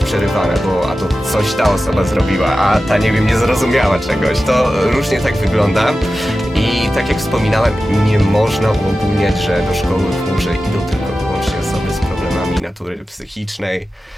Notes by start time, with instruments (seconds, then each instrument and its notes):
Already playing: tonewheel organ C5 G5 A5
0.01 fingered electric bass C2, clean electric guitar G3 C4 E4 A4, tine electric piano A3 C4 E4 G4 C5, string section D4 D5, tonewheel organ E6, kick, closed hi-hat
0.15 muted clean electric guitar stroke
0.28 tine electric piano A3 C4 E4 G4 C5, muted clean electric guitar stroke, closed hi-hat
0.43 fingered electric bass A1, clean electric guitar G3 C4 E4 A4, closed hi-hat
0.56 kick, snare, clap
0.70 muted clean electric guitar stroke, closed hi-hat
0.82 fingered electric bass C2, clean electric guitar G3 C4 E4 A4, closed hi-hat
0.97 muted clean electric guitar stroke, snare, closed hi-hat
1.10 fingered electric bass C2, tine electric piano A3 C4 E4 G4 C5, string section C4 C5, tonewheel organ C5, muted clean electric guitar stroke, kick, closed hi-hat
1.25 clean electric guitar G3 C4 E4 A4
1.38 clean electric guitar G3 C4 E4 A4, closed hi-hat
1.52 muted clean electric guitar stroke, closed hi-hat
1.65 fingered electric bass G1, muted clean electric guitar stroke, kick, snare, clap
1.80 muted clean electric guitar stroke
1.92 fingered electric bass B1, clean electric guitar G3 C4 E4 A4, mid tom
2.07 clean electric guitar G3 C4 E4 A4, floor tom
2.19 fingered electric bass C2, tine electric piano G3 C4 E4 B4, clean electric guitar G3 B3 E4 G4, tonewheel organ C4 G5 B5 E6, string section E4 E5, kick, crash
2.34 muted clean electric guitar stroke, closed hi-hat
2.46 fingered electric bass C2, muted clean electric guitar stroke, closed hi-hat
2.61 clean electric guitar G3 B3 E4 G4, closed hi-hat
2.73 fingered electric bass A1, muted clean electric guitar stroke, kick, snare
2.88 clean electric guitar G3 B3 E4 G4, closed hi-hat
3.01 fingered electric bass G1, clean electric guitar G3 B3 E4 G4, closed hi-hat
3.15 muted clean electric guitar stroke, closed hi-hat
3.28 fingered electric bass F1, tine electric piano F3 C4 E4 A4, string section F4 F5, tonewheel organ F5 A5, muted clean electric guitar stroke, kick, closed hi-hat
3.43 clean electric guitar F3 C4 E4 A4, closed hi-hat
3.55 fingered electric bass C2, tine electric piano F3 C4 F4 G4, clean electric guitar F3 C4 E4 A4, closed hi-hat
3.70 muted clean electric guitar stroke, closed hi-hat
3.83 fingered electric bass F2, muted clean electric guitar stroke, kick, snare
3.98 muted clean electric guitar stroke, closed hi-hat
4.10 fingered electric bass D2, tine electric piano F3 A3 D4 A4, clean electric guitar A3 D4 F4 A4, string section D4 D5, tonewheel organ A4 D5 D6, closed hi-hat
4.25 fingered electric bass C2, muted clean electric guitar stroke, closed hi-hat
4.37 fingered electric bass D2, clean electric guitar A3 D4 F4 A4, kick, closed hi-hat
4.52 muted clean electric guitar stroke, closed hi-hat
4.65 fingered electric bass D2, muted clean electric guitar stroke, closed hi-hat
4.79 clean electric guitar A3 D4 F4 A4, closed hi-hat
4.92 fingered electric bass A1, muted clean electric guitar stroke, kick, snare
5.07 clean electric guitar A3 D4 F4 A4, closed hi-hat
5.19 fingered electric bass F1, clean electric guitar A3 D4 F4 A4, closed hi-hat
5.34 muted clean electric guitar stroke, snare, closed hi-hat
5.46 fingered electric bass F2, tine electric piano F3 C4 E4 A4, tonewheel organ F3 C4 E5 A5, string section E4 E5, muted clean electric guitar stroke, kick, closed hi-hat
5.61 clean electric guitar F3 C4 E4 A4, closed hi-hat
5.73 fingered electric bass C3, clean electric guitar F3 C4 E4 A4, tine electric piano F3 C4 E4 A4, closed hi-hat
5.88 muted clean electric guitar stroke, closed hi-hat
6.02 fingered electric bass F3, kick, snare
6.16 muted clean electric guitar stroke, closed hi-hat
6.28 fingered electric bass A2, clean electric guitar F3 C4 E4 A4, closed hi-hat
6.43 fingered electric bass B1, muted clean electric guitar stroke, closed hi-hat
6.55 fingered electric bass C2, tine electric piano G3 C4 E4 A4, clean electric guitar G3 B3 E4 G4, string section G4 G5, tonewheel organ G4 B5, kick, closed hi-hat
6.63 tine electric piano B4
6.70 muted clean electric guitar stroke, closed hi-hat
6.83 fingered electric bass C2, muted clean electric guitar stroke, closed hi-hat
6.98 clean electric guitar G3 B3 E4 G4, closed hi-hat
7.11 fingered electric bass A1, muted clean electric guitar stroke, kick, snare
7.25 clean electric guitar G3 B3 E4 G4, closed hi-hat
7.38 fingered electric bass G1, clean electric guitar G3 B3 E4 G4, closed hi-hat
7.52 muted clean electric guitar stroke, closed hi-hat
7.64 fingered electric bass F1, tine electric piano F3 C4 E4 A4, tonewheel organ F3 A5, string section A4 A5, muted clean electric guitar stroke, kick, closed hi-hat
7.80 clean electric guitar A3 C4 E4 A4, closed hi-hat
7.92 fingered electric bass C2, tine electric piano F3 C4 E4 A4, clean electric guitar A3 C4 E4 A4, closed hi-hat
8.07 muted clean electric guitar stroke, closed hi-hat
8.20 fingered electric bass F2, muted clean electric guitar stroke, kick, snare
8.35 muted clean electric guitar stroke, closed hi-hat
8.47 fingered electric bass D2, tine electric piano F3 A3 D4 A4, clean electric guitar A3 D4 F4 A4, tonewheel organ F4 A4 D5, string section G4 G5, closed hi-hat
8.62 fingered electric bass C2, muted clean electric guitar stroke, closed hi-hat
8.74 fingered electric bass D2, clean electric guitar A3 D4 F4 A4, kick, closed hi-hat
8.88 muted clean electric guitar stroke, closed hi-hat
9.01 fingered electric bass D2, muted clean electric guitar stroke, closed hi-hat
9.17 clean electric guitar A3 D4 F4 A4, closed hi-hat
9.29 fingered electric bass A1, muted clean electric guitar stroke, kick, snare
9.43 clean electric guitar A3 D4 F4 A4, closed hi-hat
9.56 fingered electric bass F1, clean electric guitar A3 D4 F4 A4, open hi-hat
9.71 muted clean electric guitar stroke, closed hi-hat
9.83 fingered electric bass F2, tine electric piano F3 C4 E4 A4, tonewheel organ C4 A5, string section F4 F5, muted clean electric guitar stroke, kick, closed hi-hat
9.98 clean electric guitar F3 C4 E4 A4, closed hi-hat
10.10 fingered electric bass C3, tine electric piano F3 C4 F4 G4, clean electric guitar F3 C4 E4 A4, closed hi-hat
10.18 tine electric piano A4
10.25 muted clean electric guitar stroke, closed hi-hat
10.38 fingered electric bass F3, kick, snare
10.53 muted clean electric guitar stroke, kick, closed hi-hat
10.65 fingered electric bass A2, clean electric guitar F3 C4 E4 A4, closed hi-hat
10.80 fingered electric bass B1, muted clean electric guitar stroke, closed hi-hat
10.92 fingered electric bass C2, tine electric piano G3 C4 D#4 B4, clean electric guitar G3 B3 E4 G4, string section G4 G5, tonewheel organ G4 B5, kick, closed hi-hat
11.00 tine electric piano E4
11.06 muted clean electric guitar stroke, closed hi-hat
11.19 fingered electric bass C2, muted clean electric guitar stroke, closed hi-hat
11.35 clean electric guitar G3 B3 E4 G4, closed hi-hat
11.47 fingered electric bass A1, muted clean electric guitar stroke, kick, snare, clap
11.61 clean electric guitar G3 B3 E4 G4, closed hi-hat
11.74 fingered electric bass G1, clean electric guitar G3 B3 E4 G4, closed hi-hat
11.89 muted clean electric guitar stroke, closed hi-hat
12.01 fingered electric bass F1, tine electric piano F3 C4 E4 A4, tonewheel organ F3 A5, string section A4 A5, muted clean electric guitar stroke, kick, closed hi-hat
12.17 clean electric guitar F3 C4 E4 A4, closed hi-hat
12.28 fingered electric bass C2, tine electric piano F3 C4 E4 G#4, clean electric guitar F3 C4 E4 A4, closed hi-hat
12.36 tine electric piano A4
12.44 muted clean electric guitar stroke, closed hi-hat
12.57 muted clean electric guitar stroke, kick